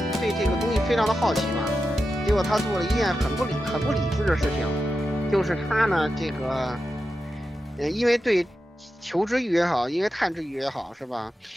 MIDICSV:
0, 0, Header, 1, 7, 480
1, 0, Start_track
1, 0, Key_signature, 2, "major"
1, 0, Tempo, 611372
1, 1556, Time_signature, 4, 2, 24, 8
1, 7273, End_track
2, 0, Start_track
2, 0, Title_t, "String section"
2, 0, Program_c, 0, 48
2, 0, Note_on_c, 0, 64, 76
2, 0, Note_on_c, 0, 76, 74
2, 0, Note_on_c, 0, 83, 89
2, 1535, Note_off_c, 0, 64, 0
2, 1535, Note_off_c, 0, 76, 0
2, 1536, Note_off_c, 0, 83, 0
2, 1550, Note_on_c, 0, 74, 73
2, 1550, Note_on_c, 0, 86, 86
2, 1551, Note_on_c, 0, 69, 80
2, 3454, Note_off_c, 0, 69, 0
2, 3454, Note_off_c, 0, 74, 0
2, 3454, Note_off_c, 0, 86, 0
2, 3471, Note_on_c, 0, 57, 82
2, 3472, Note_on_c, 0, 66, 70
2, 3473, Note_on_c, 0, 74, 71
2, 3474, Note_on_c, 0, 78, 82
2, 5990, Note_off_c, 0, 57, 0
2, 5991, Note_off_c, 0, 66, 0
2, 5991, Note_off_c, 0, 74, 0
2, 5992, Note_off_c, 0, 78, 0
2, 7273, End_track
3, 0, Start_track
3, 0, Title_t, "Violin section"
3, 0, Program_c, 1, 48
3, 0, Note_on_c, 1, 64, 84
3, 0, Note_on_c, 1, 79, 97
3, 813, Note_off_c, 1, 64, 0
3, 813, Note_off_c, 1, 79, 0
3, 836, Note_on_c, 1, 76, 90
3, 838, Note_on_c, 1, 64, 77
3, 1542, Note_off_c, 1, 64, 0
3, 1542, Note_off_c, 1, 76, 0
3, 1558, Note_on_c, 1, 66, 82
3, 1558, Note_on_c, 1, 78, 90
3, 2733, Note_off_c, 1, 66, 0
3, 2733, Note_off_c, 1, 78, 0
3, 2753, Note_on_c, 1, 64, 75
3, 2754, Note_on_c, 1, 76, 82
3, 3460, Note_off_c, 1, 64, 0
3, 3461, Note_off_c, 1, 76, 0
3, 3473, Note_on_c, 1, 57, 83
3, 3473, Note_on_c, 1, 74, 92
3, 3474, Note_on_c, 1, 66, 90
3, 5991, Note_off_c, 1, 57, 0
3, 5991, Note_off_c, 1, 74, 0
3, 5992, Note_off_c, 1, 66, 0
3, 7273, End_track
4, 0, Start_track
4, 0, Title_t, "Grand piano"
4, 0, Program_c, 2, 0
4, 0, Control_c, 2, 64, 127
4, 0, Note_on_c, 2, 54, 64
4, 0, Note_on_c, 2, 55, 58
4, 0, Note_on_c, 2, 59, 70
4, 0, Note_on_c, 2, 64, 54
4, 0, Note_on_c, 2, 71, 96
4, 327, Note_off_c, 2, 59, 0
4, 346, Note_on_c, 2, 69, 87
4, 360, Note_on_c, 2, 57, 64
4, 373, Note_off_c, 2, 71, 0
4, 581, Note_off_c, 2, 57, 0
4, 595, Note_on_c, 2, 74, 103
4, 598, Note_off_c, 2, 69, 0
4, 608, Note_on_c, 2, 62, 80
4, 937, Note_off_c, 2, 62, 0
4, 952, Note_off_c, 2, 64, 0
4, 955, Note_on_c, 2, 76, 100
4, 964, Note_on_c, 2, 64, 75
4, 966, Note_off_c, 2, 74, 0
4, 1072, Note_off_c, 2, 64, 0
4, 1073, Note_on_c, 2, 73, 105
4, 1079, Note_off_c, 2, 76, 0
4, 1084, Note_on_c, 2, 61, 77
4, 1297, Note_off_c, 2, 73, 0
4, 1303, Note_off_c, 2, 61, 0
4, 1308, Note_on_c, 2, 74, 95
4, 1322, Note_on_c, 2, 62, 76
4, 1522, Note_off_c, 2, 55, 0
4, 1527, Note_off_c, 2, 54, 0
4, 1546, Note_off_c, 2, 62, 0
4, 1552, Note_on_c, 2, 57, 60
4, 1558, Note_on_c, 2, 62, 55
4, 1565, Control_c, 2, 64, 0
4, 1681, Control_c, 2, 64, 127
4, 2241, Note_off_c, 2, 74, 0
4, 2243, Note_off_c, 2, 57, 0
4, 2246, Note_off_c, 2, 62, 0
4, 3461, Note_on_c, 2, 62, 86
4, 3471, Note_on_c, 2, 66, 72
4, 3476, Note_on_c, 2, 38, 76
4, 3481, Note_on_c, 2, 69, 72
4, 3487, Control_c, 2, 64, 0
4, 3490, Note_on_c, 2, 78, 85
4, 3628, Control_c, 2, 64, 127
4, 6264, Note_off_c, 2, 62, 0
4, 6275, Note_off_c, 2, 66, 0
4, 6280, Note_off_c, 2, 38, 0
4, 6284, Note_off_c, 2, 69, 0
4, 6293, Note_off_c, 2, 78, 0
4, 7273, End_track
5, 0, Start_track
5, 0, Title_t, "Steel-string acoustic guitar"
5, 0, Program_c, 3, 25
5, 0, Note_on_c, 3, 62, 86
5, 104, Note_off_c, 3, 62, 0
5, 236, Note_on_c, 3, 64, 78
5, 350, Note_off_c, 3, 64, 0
5, 479, Note_on_c, 3, 66, 81
5, 705, Note_off_c, 3, 66, 0
5, 839, Note_on_c, 3, 62, 75
5, 952, Note_off_c, 3, 62, 0
5, 1078, Note_on_c, 3, 64, 81
5, 1415, Note_off_c, 3, 64, 0
5, 1555, Note_on_c, 3, 66, 91
5, 1783, Note_off_c, 3, 66, 0
5, 1918, Note_on_c, 3, 62, 80
5, 2031, Note_off_c, 3, 62, 0
5, 2279, Note_on_c, 3, 59, 72
5, 2505, Note_off_c, 3, 59, 0
5, 2521, Note_on_c, 3, 57, 74
5, 2633, Note_off_c, 3, 57, 0
5, 2882, Note_on_c, 3, 57, 67
5, 3107, Note_off_c, 3, 57, 0
5, 3480, Note_on_c, 3, 57, 79
5, 4887, Note_off_c, 3, 57, 0
5, 7273, End_track
6, 0, Start_track
6, 0, Title_t, "Picked electric bass"
6, 0, Program_c, 4, 34
6, 114, Note_on_c, 4, 40, 98
6, 312, Note_off_c, 4, 40, 0
6, 354, Note_on_c, 4, 40, 92
6, 552, Note_off_c, 4, 40, 0
6, 597, Note_on_c, 4, 40, 106
6, 793, Note_off_c, 4, 40, 0
6, 836, Note_on_c, 4, 40, 97
6, 1032, Note_off_c, 4, 40, 0
6, 1074, Note_on_c, 4, 38, 100
6, 1272, Note_off_c, 4, 38, 0
6, 1315, Note_on_c, 4, 37, 92
6, 1512, Note_off_c, 4, 37, 0
6, 1556, Note_on_c, 4, 38, 103
6, 1753, Note_off_c, 4, 38, 0
6, 1796, Note_on_c, 4, 38, 99
6, 1993, Note_off_c, 4, 38, 0
6, 2034, Note_on_c, 4, 38, 89
6, 2232, Note_off_c, 4, 38, 0
6, 2277, Note_on_c, 4, 38, 82
6, 2473, Note_off_c, 4, 38, 0
6, 2519, Note_on_c, 4, 38, 106
6, 2715, Note_off_c, 4, 38, 0
6, 2754, Note_on_c, 4, 38, 84
6, 2951, Note_off_c, 4, 38, 0
6, 2997, Note_on_c, 4, 37, 93
6, 3193, Note_off_c, 4, 37, 0
6, 3238, Note_on_c, 4, 37, 85
6, 3434, Note_off_c, 4, 37, 0
6, 3478, Note_on_c, 4, 38, 89
6, 6281, Note_off_c, 4, 38, 0
6, 7273, End_track
7, 0, Start_track
7, 0, Title_t, "Drums"
7, 0, Note_on_c, 9, 51, 42
7, 76, Note_off_c, 9, 51, 0
7, 109, Note_on_c, 9, 39, 86
7, 115, Note_on_c, 9, 38, 109
7, 117, Note_on_c, 9, 51, 79
7, 188, Note_off_c, 9, 39, 0
7, 193, Note_off_c, 9, 38, 0
7, 195, Note_off_c, 9, 51, 0
7, 355, Note_on_c, 9, 36, 88
7, 358, Note_on_c, 9, 51, 68
7, 433, Note_off_c, 9, 36, 0
7, 436, Note_off_c, 9, 51, 0
7, 480, Note_on_c, 9, 51, 38
7, 558, Note_off_c, 9, 51, 0
7, 597, Note_on_c, 9, 36, 89
7, 597, Note_on_c, 9, 51, 73
7, 675, Note_off_c, 9, 36, 0
7, 676, Note_off_c, 9, 51, 0
7, 834, Note_on_c, 9, 51, 68
7, 913, Note_off_c, 9, 51, 0
7, 957, Note_on_c, 9, 51, 43
7, 1036, Note_off_c, 9, 51, 0
7, 1071, Note_on_c, 9, 39, 89
7, 1073, Note_on_c, 9, 51, 68
7, 1077, Note_on_c, 9, 38, 110
7, 1150, Note_off_c, 9, 39, 0
7, 1152, Note_off_c, 9, 51, 0
7, 1155, Note_off_c, 9, 38, 0
7, 1195, Note_on_c, 9, 51, 33
7, 1273, Note_off_c, 9, 51, 0
7, 1310, Note_on_c, 9, 46, 77
7, 1310, Note_on_c, 9, 51, 63
7, 1389, Note_off_c, 9, 46, 0
7, 1389, Note_off_c, 9, 51, 0
7, 1436, Note_on_c, 9, 51, 47
7, 1514, Note_off_c, 9, 51, 0
7, 1554, Note_on_c, 9, 51, 81
7, 1555, Note_on_c, 9, 36, 109
7, 1555, Note_on_c, 9, 44, 66
7, 1633, Note_off_c, 9, 44, 0
7, 1633, Note_off_c, 9, 51, 0
7, 1634, Note_off_c, 9, 36, 0
7, 1675, Note_on_c, 9, 51, 34
7, 1753, Note_off_c, 9, 51, 0
7, 1793, Note_on_c, 9, 51, 60
7, 1796, Note_on_c, 9, 36, 95
7, 1872, Note_off_c, 9, 51, 0
7, 1874, Note_off_c, 9, 36, 0
7, 1918, Note_on_c, 9, 51, 37
7, 1997, Note_off_c, 9, 51, 0
7, 2030, Note_on_c, 9, 39, 81
7, 2035, Note_on_c, 9, 38, 109
7, 2037, Note_on_c, 9, 51, 79
7, 2108, Note_off_c, 9, 39, 0
7, 2114, Note_off_c, 9, 38, 0
7, 2116, Note_off_c, 9, 51, 0
7, 2157, Note_on_c, 9, 51, 36
7, 2235, Note_off_c, 9, 51, 0
7, 2276, Note_on_c, 9, 36, 88
7, 2278, Note_on_c, 9, 51, 65
7, 2355, Note_off_c, 9, 36, 0
7, 2357, Note_off_c, 9, 51, 0
7, 2399, Note_on_c, 9, 51, 35
7, 2478, Note_off_c, 9, 51, 0
7, 2517, Note_on_c, 9, 38, 61
7, 2518, Note_on_c, 9, 36, 86
7, 2595, Note_off_c, 9, 38, 0
7, 2596, Note_off_c, 9, 36, 0
7, 2638, Note_on_c, 9, 38, 57
7, 2716, Note_off_c, 9, 38, 0
7, 2757, Note_on_c, 9, 48, 70
7, 2835, Note_off_c, 9, 48, 0
7, 2876, Note_on_c, 9, 48, 73
7, 2955, Note_off_c, 9, 48, 0
7, 2996, Note_on_c, 9, 47, 90
7, 3074, Note_off_c, 9, 47, 0
7, 3115, Note_on_c, 9, 45, 75
7, 3193, Note_off_c, 9, 45, 0
7, 3234, Note_on_c, 9, 43, 100
7, 3313, Note_off_c, 9, 43, 0
7, 3356, Note_on_c, 9, 43, 94
7, 3435, Note_off_c, 9, 43, 0
7, 3477, Note_on_c, 9, 36, 102
7, 3478, Note_on_c, 9, 49, 86
7, 3555, Note_off_c, 9, 36, 0
7, 3556, Note_off_c, 9, 49, 0
7, 7273, End_track
0, 0, End_of_file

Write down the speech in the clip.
对这个东西非常的好奇嘛，结果他做了一件很不理很不理智的事情，就是他呢这个，呃，因为对求知欲也好，因为探知欲也好，是吧？